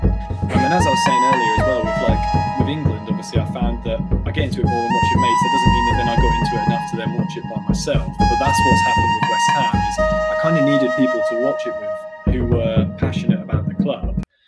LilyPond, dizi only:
\new Staff \with { instrumentName = "Dizi" } { \time 4/4 \tempo 4 = 118 r4 aes''8 bes''8 ces'''8 bes''8 ees''8 fes''8 | aes''4 r2. | r4 aes''8 bes''8 ces'''8 bes''4 aes''8 | bes''8 aes''4 r2 r8 |
aes''8 bes''4. bes''4 aes''8 ees''8~ | ees''2.~ ees''8 r8 | r1 | }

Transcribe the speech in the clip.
And as I was saying earlier as well, with like with England, obviously I found that I get into it more when watching mates. That doesn't mean that then I got into it enough to then watch it by myself. But that's what's happened with West Ham is I kind of needed people to watch it with who were passionate about the club